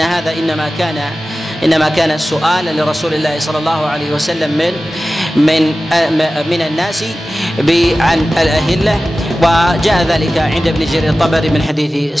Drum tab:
CC |----------------|----------------|----------------|----------------|
SD |----------------|----------------|----------------|----------------|
BD |----------------|----------------|----------------|----------------|

CC |x-x-x-x-x-x-x-x-|x-x-x-x-x-x-x-x-|
SD |----o-------o---|----o-------o---|
BD |oooo-ooooooo-ooo|oooo-ooooooo-ooo|